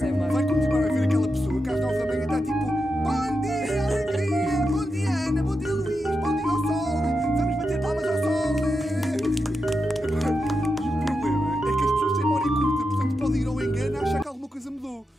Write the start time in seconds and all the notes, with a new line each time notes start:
Already playing: C4
0.10 G2 D#5
0.30 D4
0.50 C2 D#4
0.71 D#4
0.89 G2 C4
1.10 D#4
1.30 C2
1.50 C4
1.69 G#1 G4 D#5
1.89 G#4
2.09 D#2 G4
2.29 D#4 G5
2.48 G#1 D4 G#5
2.67 D#4 G5
2.88 D#2
3.08 C4
3.28 G#1 D4
3.48 F5
3.68 C2 G4 D#5
3.88 G#4
4.07 G2 G4
4.28 D#4 F5
4.47 C2 D4
4.67 D#4
4.87 G2
5.07 C4
5.26 C2 D#4
5.65 G#1 G4
5.86 G#4
6.04 D#2 G4 G5
6.24 D#4 G#5
6.44 G#1 D4 C6
6.64 D#4 G#5
6.84 D#2 F5
7.04 C4
7.24 A#1 D4
7.64 C2 G4 D#5
7.84 G#4
8.04 G2 G4
8.23 D#4
8.43 C2 D4
8.63 D#4
8.84 G2
9.03 C4
9.23 A#1 D#4
9.63 G#1 G4 D#5
9.84 G#4
10.04 D#2 G4
10.23 D#4 G5
10.43 G#1 D4 G#5
10.63 D#4 G5
10.81 D#2 G#5
11.02 C4
11.22 G#1 D4 A#5
11.62 C2 G4 C6
11.82 G#4
12.02 G2 G4
12.22 D#4 A#5
12.41 C2 D4 D6
12.61 D#4 C6
12.81 G2
13.01 C4
13.21 A#1 D#4
13.61 G#1 G4
13.81 G#4
14.00 D#2 G4 G5